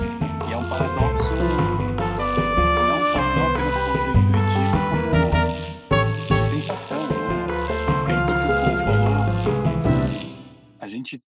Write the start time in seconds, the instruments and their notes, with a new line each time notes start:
Already playing: grand piano A#3 A#4 A#5, trumpet A#4, flute A#5
0.01 upright bass F2, high conga, short guiro
0.20 grand piano A3 A4 A5, low bongo, high conga, short guiro
0.40 high bongo, high conga, long guiro
0.60 grand piano F4 F5 F6, high conga
0.73 trumpet B4, flute B5
0.80 trumpet C5, flute C6, high bongo, high conga, short guiro
0.99 upright bass C2, grand piano A3 A4 A5, high conga, low conga, short guiro
1.13 trumpet A4, flute A5
1.19 trumpet B4, flute B5, high bongo, high conga, low conga, long guiro
1.39 grand piano F3 F4 F5, high conga
1.58 upright bass G1, high bongo, low bongo, high conga, short guiro
1.79 grand piano B3 B4 B5, high conga, short guiro
1.98 grand piano F3 F4 F5, trumpet A4, flute A5, high bongo, high conga, long guiro
2.18 grand piano B3 B4 B5, trumpet D5, flute D6, high bongo, high conga
2.37 high bongo, high conga, short guiro
2.56 upright bass D2, grand piano F3 F4 F5, high bongo, high conga, short guiro
2.76 high bongo, high conga, long guiro
2.96 grand piano D4 D5 D6, high conga
3.15 upright bass C2, trumpet C5, flute C6, high bongo, low bongo, high conga, short guiro
3.35 grand piano B3 B4 B5, high bongo, high conga, short guiro
3.55 trumpet B4, flute B5, high bongo, high conga, long guiro
3.75 grand piano G4 G5 G6, high conga
3.95 high bongo, high conga, short guiro
4.14 upright bass G2, grand piano B3 B4 B5, high conga, low conga, short guiro
4.33 trumpet A4, flute A5, high bongo, high conga, long guiro
4.54 grand piano G3 G4 G5, high conga
4.73 upright bass E2, trumpet B4, flute B5, high bongo, low bongo, high conga, short guiro
4.93 grand piano A#3 A#4 A#5, high conga, short guiro
5.12 upright bass E2, grand piano A#4 D5 E5, trumpet A#4, flute A#5, low bongo, high conga, long guiro
5.31 upright bass E2, grand piano A#4 D5 E5, trumpet A#4, flute A#5, low bongo, high conga, long guiro
5.91 upright bass A1, grand piano G4 A4 C#5, trumpet C#5, flute C#6, low bongo, high conga, long guiro
6.30 upright bass A1, grand piano G4 A4 C#5, trumpet C#5, flute C#6, low bongo, high conga, long guiro
6.70 high bongo, high conga
6.90 grand piano A3 A4 C5, high conga
7.02 trumpet B4, flute B5
7.09 grand piano A3 A4 C5, trumpet C5, flute C6, high bongo, high conga, short guiro
7.29 upright bass D2, grand piano F3 F4 F5, high conga, short guiro
7.48 trumpet B4, flute B5, high bongo, high conga, long guiro
7.66 grand piano A3 A4 C5, trumpet C5, flute C6, high conga
7.87 upright bass C#2, high bongo, low bongo, high conga, short guiro
8.06 grand piano F3 F4 F5, trumpet F5, flute F6, high conga, short guiro
8.27 grand piano F3 F4 F5, high bongo, long guiro
8.47 grand piano G#3 G#4 B4, high bongo, high conga
8.67 grand piano F3 F4 F5, high bongo, high conga, short guiro
8.86 upright bass G#1, grand piano G#3 G#4 B4, high bongo, high conga, short guiro
9.06 high bongo, high conga, long guiro
9.26 grand piano F3 F4 F5, high conga
9.45 upright bass C2, grand piano G#3 G#4 B4, high bongo, low bongo, high conga, short guiro
9.65 grand piano E3 E4 E5, high bongo, high conga, short guiro
9.84 upright bass C2, grand piano C3 G3 B3 C4 D4 E4, flute E4, trumpet E5, low bongo, low conga, long guiro